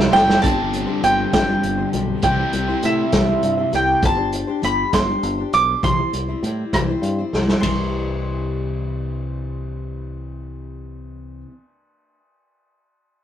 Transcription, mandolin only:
Already playing: E5
0.13 G5
0.42 A5
1.04 G5
1.33 G5
2.24 G5
2.85 E5
3.75 G5
4.05 A5
4.64 B5
4.94 C6
5.54 D6
5.84 C6
7.61 C6

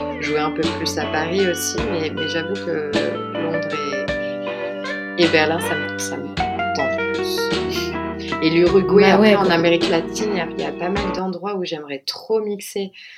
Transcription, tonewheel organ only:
Already playing: B3 D4 A4 D5
1.77 G3 D4 B4 F5
6.37 G3 E4 F#4 A#4
10.96 A3 B3 D4 B4

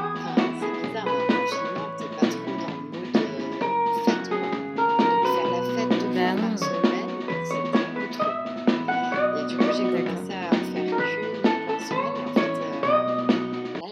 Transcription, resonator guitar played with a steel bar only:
Already playing: G#4
0.39 F#4
0.62 G#4
1.06 B4
1.30 B4
1.52 C#5
3.62 A#4
4.08 F#4
4.31 G#4
4.78 A#4
5.01 A#4
5.25 B4
6.61 C#5
7.28 B4
7.50 C#5
7.73 C#5
7.96 B4
8.19 E5
8.88 F#5
9.12 D#5
9.58 D#5
10.92 A#4
10.99 B4
11.46 A4
11.69 A4
11.92 C#5
12.37 C#5
12.83 D#5
13.73 C#5

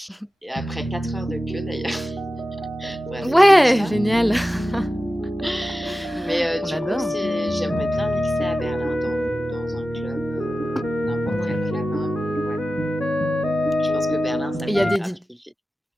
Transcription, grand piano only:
0.56 D#2
0.80 A#2
1.04 A#3
1.28 D#4
1.50 F#4
1.73 A#4
1.95 D#5
2.17 F#5
2.39 D#5
2.62 F#5
2.83 D#5
3.06 A#4
3.27 F#4
3.50 D#4
3.72 A#3
3.92 A#2
4.13 A#1
4.35 F2
4.56 G#3
4.77 D4
4.98 F4
5.19 G#4
5.41 D5
5.61 F5
5.83 D5
6.04 F5
6.27 D5
6.50 G#4
6.73 F4
6.97 D4
7.22 G#3
7.47 F2
7.70 D#2
7.94 A#2
8.16 A#3
8.39 D#4
8.61 F#4
8.84 D#4
9.06 A#3
9.28 A#2
9.49 A#3
9.73 A#2
9.95 A#3
10.16 D#4
10.38 F#4
10.60 D#4
10.82 A#3
11.04 A#2
11.26 G#2
11.49 D#3
11.71 B3
11.93 D#4
12.15 G#4
12.37 D#4
12.57 B3
12.78 D#3
12.99 B3
13.21 D#3
13.43 B3
13.66 D#4
13.88 G#4
14.10 D#4
14.32 B3
14.54 D#3
14.76 A2

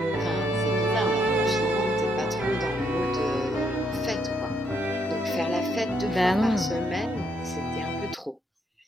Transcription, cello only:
Already playing: B4
0.15 A4
2.41 G4
2.78 F#4
3.54 D#4
4.70 G4
5.10 E4
5.30 C4
5.49 D4
5.70 C4
5.89 B3
6.52 C4
6.72 D#4
7.15 E4

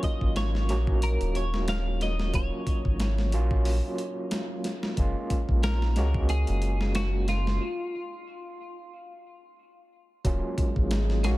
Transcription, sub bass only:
0.22 G#1
0.70 A#1
1.21 D#1
2.34 D#1
2.85 G#1
3.33 A#1
4.98 F#1
5.49 A#1
5.97 C#2
6.49 F#1
10.25 D#1
10.76 G#1
11.24 A#1

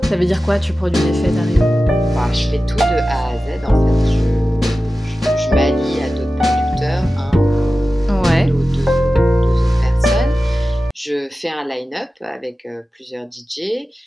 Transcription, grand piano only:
Already playing: C5
0.94 D3 A3 F4 G4
1.54 A#3 F4
1.61 D#5
1.89 G4 D5
2.81 F5
3.68 A3 C4 D#4
3.73 G4
5.26 D#5
5.51 A3 C4 D4 D5
5.56 F#4
6.40 F#5
7.34 A#3 D4 F4 A#4
8.87 C5
9.15 F4 A#4
10.04 D5

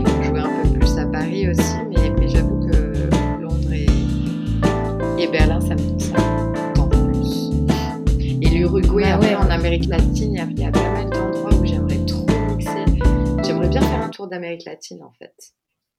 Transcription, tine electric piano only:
Already playing: E3 G3 A3 B3 C4 D4 G4
0.05 C4 A4
0.81 E3 A3 B3 D4 B4
1.95 E4 C5
2.35 E3 A3 D4
3.87 E3 A3 B3 D4
4.63 G4 D5
5.00 E4 C5
5.39 E3 G3 A3 D4
6.15 E4 C5
6.91 E3 A3 B3 C4 D4 A4
8.45 F3 G3 C4 E4
9.98 E3 A3 B3 D4
10.74 G4 D5
11.12 E4 C5
11.51 E3 G3 A3 D4
13.01 E3 A3 B3 B4
13.05 D4
13.38 E5
13.43 G4

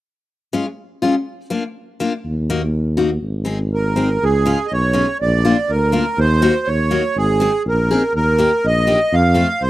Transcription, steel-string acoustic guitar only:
0.53 G#3 C#4 F4
1.02 G#3 C#4 F4
1.50 A#3 D4 F4
2.00 A#3 D4 F4
2.50 A#3 D#4 F#4
2.97 A#3 D#4 F#4
3.45 C4 D#4 G#4
3.96 C4 D#4 G#4
4.46 G#3 C#4 F4
4.93 G#3 C#4 F4
5.45 A#3 D4 F4
5.92 A#3 D4 F4
6.42 A#3 D#4 F#4
6.91 A#3 D#4 F#4
7.40 C4 D#4 G#4
7.91 C4 D#4 G#4
8.38 A#3 D#4 G4
8.87 A#3 D#4 G4
9.34 A3 C4 F4

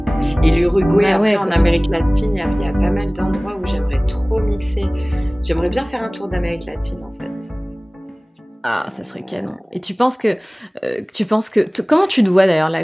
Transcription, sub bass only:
0.07 F#1
0.37 E1
0.81 E1
1.55 G1
2.00 F#1
2.45 G1
2.74 G1
3.19 G1
3.63 A1
3.93 B1
4.38 B1
4.82 C#2
5.12 B1
5.56 B1

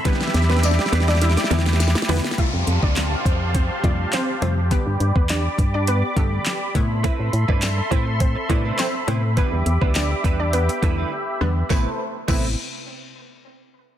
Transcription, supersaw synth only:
Already playing: E5 B5
0.05 G4 D6
2.38 G4 F5 A5 C6
4.71 D5 B5 D6
6.75 A4 E5 C6
9.37 G4 D6
11.70 A3 A4 B4 C5

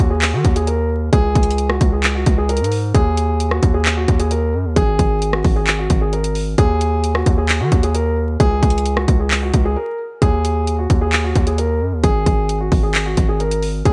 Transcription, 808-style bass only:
0.00 D#2
0.33 D#3
0.45 D#2
1.13 C#2
1.35 C#2
1.81 C#2
2.26 C#2
2.60 G#2
2.95 D#2
3.63 D#2
4.08 D#2
4.54 F#2
4.65 D#2
4.76 G#1
4.99 G#1
5.45 G#1
5.90 G#1
6.58 D#2
7.26 D#2
7.60 D#3
7.72 D#2
8.40 C#2
8.63 C#2
9.08 C#2
9.54 C#2
10.22 D#2
10.90 D#2
11.35 D#2
11.81 F#2
11.92 D#2
12.04 G#1
12.26 G#1
12.72 G#1
13.17 G#1
13.85 D#2

